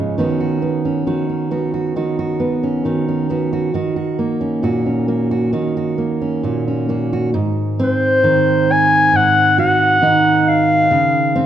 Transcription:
0.00 0.13 G#2 soft
0.00 0.19 C#3 soft
0.00 0.13 F3 soft
0.00 0.18 G#3 soft
0.00 0.19 C#4 soft
0.00 0.18 F4 soft
0.18 1.06 D#3 medium
0.18 0.61 B3 soft
0.18 0.85 C#4 soft
0.18 0.40 F#4 soft
0.40 1.07 F#4 soft
0.62 1.50 B3 soft
0.85 1.29 C#4 soft
1.07 1.96 D#3 soft
1.07 1.51 F#4 soft
1.29 2.62 C#4 soft
1.51 2.39 B3 soft
1.51 1.73 F#4 soft
1.74 1.96 F#4 soft
1.96 2.84 D#3 medium
1.96 2.18 F#4 soft
2.19 2.85 F#4 soft
2.40 3.29 B3 soft
2.63 3.07 C#4 soft
2.85 3.73 D#3 soft
2.85 3.30 F#4 soft
3.08 3.70 C#4 soft
3.30 3.69 B3 soft
3.30 3.52 F#4 soft
3.53 3.75 F#4 soft
3.74 5.52 D#3 medium
3.74 3.95 F#4 soft
3.96 4.63 F#4 soft
4.19 5.07 A#3 soft
4.41 4.85 C#4 soft
4.63 5.53 A#2 soft
4.63 5.07 F#4 soft
4.86 6.20 C#4 soft
5.08 5.97 A#3 soft
5.08 5.30 F#4 soft
5.31 5.52 F#4 soft
5.53 8.22 D#3 soft
5.53 5.76 F#4 soft
5.77 6.43 F#4 soft
5.98 6.88 A#3 soft
6.22 6.66 C#4 soft
6.43 7.34 A#2 soft
6.43 6.89 F#4 soft
6.68 7.29 C#4 soft
6.89 7.29 A#3 soft
6.89 7.12 F#4 soft
7.13 7.29 F#4 soft
7.34 9.11 G#2 medium
7.79 10.86 C4 soft
7.79 8.73 C5 medium
8.24 10.01 D#3 medium
8.72 9.18 G#5 loud
9.12 10.86 G#2 medium
9.16 9.59 F#5 medium
9.58 10.86 F#4 medium
9.58 10.50 F#5 medium
10.02 11.46 D#3 medium
10.02 10.86 D#4 medium
10.48 11.46 F5 medium
10.91 11.46 C#3 medium
11.35 11.46 C4 medium

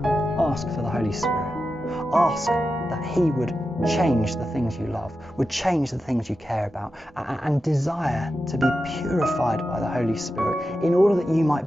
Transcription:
0.04 3.79 G#1 soft
0.04 1.20 G#4 medium
0.04 1.20 D#5 medium
0.04 1.24 G#5 medium
0.35 0.83 D#2 soft
0.64 1.12 F3 soft
0.94 1.42 G#3 soft
1.23 1.73 B3 soft
1.23 2.12 B4 medium
1.23 2.13 F#5 medium
1.23 2.16 B5 medium
1.55 2.04 D#4 soft
1.84 2.35 B3 soft
2.15 2.68 G#3 soft
2.15 2.46 C#5 medium
2.15 2.47 G#5 medium
2.15 2.48 C#6 medium
2.47 3.01 D#2 soft
2.47 3.79 A#4 medium
2.47 3.79 F5 medium
2.47 3.83 A#5 medium
2.81 3.35 F3 soft
3.14 3.69 D#2 soft
3.48 3.83 F3 soft
3.78 7.97 E2 soft
3.78 7.98 E3 soft
3.78 7.99 G#3 soft
3.78 7.99 B3 soft
3.82 7.99 D#4 soft
3.82 6.66 G#4 soft
3.82 6.66 D#5 soft
3.82 6.69 G#5 medium
8.04 11.60 D#2 soft
8.34 8.81 F3 soft
8.62 9.11 C#4 soft
8.62 9.19 F5 medium
8.62 9.22 F6 medium
8.93 9.40 F3 soft
9.22 9.52 D#3 soft
9.22 10.35 D#5 medium
9.22 10.39 D#6 medium
9.51 9.98 F3 soft
9.80 10.27 C#4 soft
10.10 10.57 F3 soft
10.38 10.88 F#4 soft
10.38 11.60 C#5 medium
10.38 11.60 C#6 medium
10.69 11.20 F3 soft
11.00 11.51 A#3 soft
11.31 11.60 F3 soft

